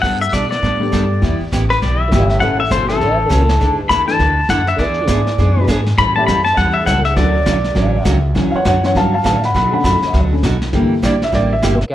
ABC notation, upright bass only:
X:1
M:4/4
L:1/8
Q:"Swing" 1/4=202
K:D
V:1 name="Upright bass" clef=bass
G,,2 B,,2 A,,2 G,,2 | E,, z A,,,2 B,,,2 G,,,2 | A,,,2 G,,,2 A,,,2 C,,2 | D,, z E,,2 D,,2 F,,2 |
E,,2 ^G,,2 F,,2 G,,2 | A,,2 F,,2 E,,2 C,,2 | D,,2 B,,,2 A,,,2 C,,2 | D,, z F,,2 G,,2 A,,2 |
B,,2 F,, z D,,2 B,,,2 | G,,,2 _B,,,2 A,,,2 G,,,2 |]